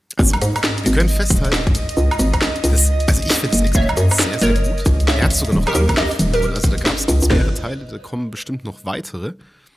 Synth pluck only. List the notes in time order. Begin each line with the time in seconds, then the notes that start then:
3.75 C#5 E5
4.41 A#4 C#5
5.08 C#5 E5
5.67 G4 A#4
5.97 G4 D#5
6.34 G4 A#4
7.31 B4